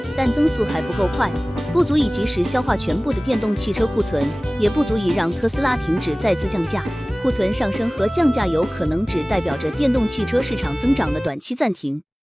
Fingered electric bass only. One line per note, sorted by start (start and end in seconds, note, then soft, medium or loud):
0.03 0.12 E1 loud
0.15 0.23 F#1 medium
0.26 0.43 G1 loud
0.48 0.82 D2 medium
0.92 1.09 B1 medium
1.13 1.22 G1 medium
1.25 1.33 A1 medium
1.46 1.63 G1 medium
1.68 1.77 A1 medium
1.79 1.97 F#1 medium
2.02 2.19 G1 medium
2.34 2.60 G1 medium
2.68 3.02 G1 medium
3.12 3.29 B1 medium
3.33 3.42 A1 medium
3.56 3.65 E1 medium
3.67 3.75 F#1 medium
3.78 3.95 G1 medium
4.11 4.36 G1 medium
4.43 4.78 G1 medium
4.87 5.05 B1 medium
5.09 5.18 A1 medium
5.31 5.40 E1 medium
5.42 5.51 F#1 medium
5.53 5.71 G1 medium
5.76 5.93 D2 medium
5.97 6.14 B1 medium
6.19 6.54 D2 medium
6.64 6.81 G1 medium
6.85 7.03 A1 medium
7.08 7.25 B1 medium
7.30 7.47 C2 medium
7.52 7.87 G1 medium
7.96 8.41 E1 medium
8.41 8.58 G1 medium
8.62 8.80 F#1 medium
8.86 9.03 G1 medium
9.08 9.25 A1 medium
9.29 9.64 E2 medium
9.73 10.07 C2 medium
10.17 10.35 E2 medium
10.40 10.57 B1 medium
10.62 10.79 C2 medium
10.83 11.01 D2 medium
11.06 11.28 A1 medium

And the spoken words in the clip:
但增速还不够快，不足以及时消化全部的电动汽车库存，也不足以让特斯拉停止再次降价。库存上升和降价有可能只代表着电动汽车市场增长的短期暂停，